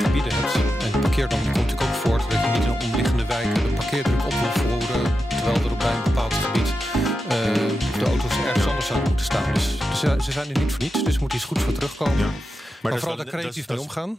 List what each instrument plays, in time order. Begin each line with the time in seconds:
0.05 fingered electric bass C#2, tine electric piano G#3 C4 C#4 F4 G#4, clean electric guitar C#4 F4 G#4 C5, string section F4 F5, kick, closed hi-hat, tambourine
0.19 closed hi-hat, tambourine, high woodblock
0.30 fingered electric bass C#2, trumpet section A#4, open hi-hat, tambourine
0.43 clean electric guitar C#4 F4 G#4 C5, trumpet section C5, closed hi-hat, tambourine
0.55 tine electric piano G#3 C4 C#4 F4 G#4, kick, snare, closed hi-hat, tambourine
0.69 closed hi-hat
0.80 muted clean electric guitar stroke, snare, open hi-hat, tambourine
0.94 fingered electric bass C#2, tine electric piano G#3 C4 C#4 F4 G#4, closed hi-hat, tambourine, high woodblock
1.05 clean electric guitar C#4 F4 G#4 C5, kick, closed hi-hat, tambourine
1.19 closed hi-hat
1.30 fingered electric bass C#2, muted clean electric guitar stroke, open hi-hat, tambourine
1.44 fingered electric bass C#2, closed hi-hat, tambourine
1.55 tine electric piano G#3 C4 C#4 F4 G#4, kick, snare, closed hi-hat, tambourine
1.69 muted clean electric guitar stroke, closed hi-hat
1.80 fingered electric bass G#1, clean electric guitar C4 G4 G#4 A#4, open hi-hat, tambourine
1.94 closed hi-hat, tambourine
2.06 fingered electric bass G#1, tine electric piano G#3 A#3 C4 D#4 G4, kick, closed hi-hat, tambourine
2.19 closed hi-hat, tambourine, high woodblock
2.31 fingered electric bass G#1, trumpet section F5, open hi-hat, tambourine
2.43 clean electric guitar C4 G4 G#4 A#4, closed hi-hat, tambourine
2.55 tine electric piano G#3 A#3 C4 D#4 G4, kick, snare, closed hi-hat, tambourine
2.69 closed hi-hat
2.80 muted clean electric guitar stroke, open hi-hat, tambourine
2.94 fingered electric bass G#1, tine electric piano G#3 A#3 C4 D#4 G4, closed hi-hat, tambourine, high woodblock
3.05 clean electric guitar C4 G4 G#4 A#4, kick, closed hi-hat, tambourine
3.19 closed hi-hat
3.30 muted clean electric guitar stroke, open hi-hat, tambourine, high woodblock
3.44 fingered electric bass G#2, closed hi-hat, tambourine
3.56 tine electric piano G#3 A#3 C4 D#4 G4, kick, snare, closed hi-hat, tambourine
3.69 fingered electric bass G#1, muted clean electric guitar stroke, closed hi-hat
3.81 open hi-hat, tambourine
3.94 muted clean electric guitar stroke, closed hi-hat, tambourine
4.05 fingered electric bass C#2, tine electric piano G#3 C4 C#4 F4 G#4, clean electric guitar C#4 F4 G#4 C5, kick, closed hi-hat, tambourine
4.20 closed hi-hat, tambourine, high woodblock
4.31 fingered electric bass C#2, trumpet section A#4, open hi-hat, tambourine
4.44 clean electric guitar C#4 F4 G#4 C5, closed hi-hat, tambourine
4.56 tine electric piano G#3 C4 C#4 F4 G#4, trumpet section F4, kick, snare, closed hi-hat, tambourine
4.70 closed hi-hat
4.80 muted clean electric guitar stroke, snare, open hi-hat, tambourine
4.94 fingered electric bass C#2, tine electric piano G#3 C4 C#4 F4 G#4, closed hi-hat, tambourine, high woodblock
5.05 clean electric guitar C#4 F4 G#4 C5, kick, closed hi-hat, tambourine
5.19 closed hi-hat
5.30 fingered electric bass C#2, muted clean electric guitar stroke, open hi-hat, tambourine
5.44 fingered electric bass C#2, closed hi-hat, tambourine
5.56 tine electric piano G#3 C4 C#4 F4 G#4, kick, snare, closed hi-hat, tambourine
5.69 muted clean electric guitar stroke, closed hi-hat
5.80 fingered electric bass G#1, clean electric guitar C4 G4 G#4 A#4, open hi-hat, tambourine
5.94 closed hi-hat, tambourine
6.06 fingered electric bass G#1, tine electric piano G#3 A#3 C4 D#4 G4, kick, closed hi-hat, tambourine
6.19 closed hi-hat, tambourine, high woodblock
6.31 fingered electric bass G#1, trumpet section G#4, open hi-hat, tambourine
6.44 clean electric guitar C4 G4 G#4 A#4, closed hi-hat, tambourine
6.55 tine electric piano G#3 A#3 C4 D#4 G4, trumpet section F4, kick, snare, closed hi-hat, tambourine
6.69 closed hi-hat, tambourine
6.80 muted clean electric guitar stroke, open hi-hat, tambourine
6.94 fingered electric bass G#1, tine electric piano G#3 A#3 C4 D#4 G4, closed hi-hat, tambourine, high woodblock
7.05 clean electric guitar C4 G4 G#4 A#4, closed hi-hat, tambourine
7.19 closed hi-hat, tambourine
7.31 muted clean electric guitar stroke, open hi-hat, tambourine, high woodblock
7.44 fingered electric bass G#2, closed hi-hat, tambourine
7.55 tine electric piano G#3 A#3 C4 D#4 G4, snare, closed hi-hat, tambourine
7.69 muted clean electric guitar stroke, snare, closed hi-hat, tambourine
7.81 fingered electric bass C2, open hi-hat, tambourine
7.94 fingered electric bass G#2, muted clean electric guitar stroke, closed hi-hat, tambourine
8.06 fingered electric bass C#2, tine electric piano G#3 C4 C#4 F4 G#4, kick, closed hi-hat, crash, tambourine
8.19 closed hi-hat, high woodblock
8.31 fingered electric bass C#2, clean electric guitar C#4 F4 C5, trumpet section A#4, open hi-hat, tambourine
8.44 trumpet section C5, closed hi-hat, tambourine
8.56 tine electric piano G#3 C4 C#4 F4 G#4, kick, snare, closed hi-hat, tambourine
8.69 clean electric guitar C#4 F4 C5, closed hi-hat
8.81 open hi-hat, tambourine
8.94 fingered electric bass C#2, tine electric piano G#3 C4 C#4 F4 G#4, closed hi-hat, tambourine, high woodblock
9.06 kick, closed hi-hat, tambourine
9.19 closed hi-hat
9.30 fingered electric bass C#2, clean electric guitar C#4 F4 C5, open hi-hat, tambourine
9.44 fingered electric bass C#2, closed hi-hat, tambourine
9.56 tine electric piano G#3 C4 C#4 F4 G#4, kick, snare, closed hi-hat, tambourine
9.70 closed hi-hat, tambourine
9.81 fingered electric bass G#1, clean electric guitar C4 G4 A#4, open hi-hat, tambourine
9.95 closed hi-hat, tambourine
10.06 tine electric piano G#3 A#3 C4 D#4 G4, kick, closed hi-hat, tambourine
10.20 closed hi-hat, high woodblock
10.31 open hi-hat, tambourine
10.44 closed hi-hat, tambourine
10.56 tine electric piano G#3 A#3 C4 D#4 G4, kick, snare, closed hi-hat, tambourine
10.69 closed hi-hat
10.81 open hi-hat, tambourine
10.94 tine electric piano G#3 A#3 C4 D#4 G4, closed hi-hat, tambourine, high woodblock
11.06 kick, closed hi-hat, tambourine
11.19 closed hi-hat
11.31 open hi-hat, tambourine, high woodblock
11.45 closed hi-hat, tambourine
11.55 tine electric piano G#3 A#3 C4 D#4 G4, kick, snare, closed hi-hat, tambourine
11.69 closed hi-hat, tambourine
11.81 open hi-hat, tambourine
11.95 closed hi-hat, tambourine
12.05 fingered electric bass G#1, tine electric piano G#3 A#3 C4 D#4 G4, clean electric guitar C4 G4 A#4, kick, crash